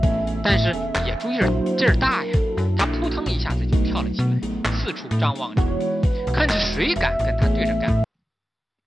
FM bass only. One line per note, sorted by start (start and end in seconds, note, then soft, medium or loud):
0.00 0.44 A1 medium
0.50 0.69 A2 medium
0.73 0.91 E1 soft
0.96 1.15 E1 medium
1.42 1.61 A#1 medium
1.88 2.08 A#1 medium
2.57 2.81 F#2 medium
2.80 3.19 A#1 medium
3.26 3.46 A#1 medium
3.49 4.12 B1 medium
4.19 4.38 B2 medium
4.42 4.60 A1 soft
4.65 4.84 A1 medium
5.11 5.31 A2 medium
5.57 5.77 E1 loud
6.27 6.51 B1 medium
6.50 6.88 E1 medium
6.96 7.16 E1 medium
7.20 7.82 A1 medium
7.88 8.04 A2 medium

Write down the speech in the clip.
但是野猪劲儿劲儿大呀，它扑腾一下子就跳了起来，四处张望着，看是谁敢跟他对着干。